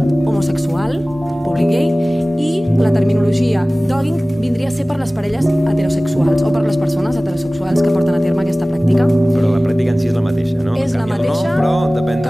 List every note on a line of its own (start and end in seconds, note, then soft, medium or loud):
0.00 1.52 D3 medium
0.00 1.54 C4 medium
0.05 1.55 E4 medium
0.05 1.57 F4 medium
0.12 0.83 D5 medium
1.07 1.20 A5 medium
1.07 1.19 C6 medium
1.22 1.43 F5 medium
1.22 1.44 A5 medium
1.44 1.61 D5 soft
1.44 1.81 F5 medium
1.56 2.68 E3 medium
1.56 2.71 B3 medium
1.56 2.74 F4 medium
1.61 2.75 G#4 medium
1.61 2.76 D5 medium
2.67 5.35 A2 medium
2.67 5.37 E3 medium
2.72 5.38 B3 medium
2.72 5.39 C4 soft
2.77 5.40 G4 medium
2.77 5.42 D5 medium
5.40 6.18 D#3 medium
5.40 6.19 C#4 medium
5.40 6.20 F4 medium
5.44 6.20 F#4 medium
5.44 6.21 D#5 medium
6.15 7.68 D3 medium
6.15 7.70 C4 medium
6.21 7.71 E4 medium
6.21 7.73 F4 medium
6.27 7.74 D5 medium
7.70 8.82 E3 medium
7.70 8.85 B3 medium
7.70 8.89 F4 medium
7.75 8.90 G#4 medium
7.75 8.91 D5 medium
8.82 11.50 A2 medium
8.82 11.51 E3 medium
8.87 11.53 B3 medium
8.87 11.54 C4 medium
8.92 11.55 G4 medium
8.92 11.18 D5 medium
11.19 11.55 D5 medium
11.56 12.29 D#3 medium
11.56 12.29 A#3 medium
11.56 12.29 F5 medium
11.56 12.29 F#5 medium
11.61 12.29 F#4 medium
11.61 12.29 C#5 medium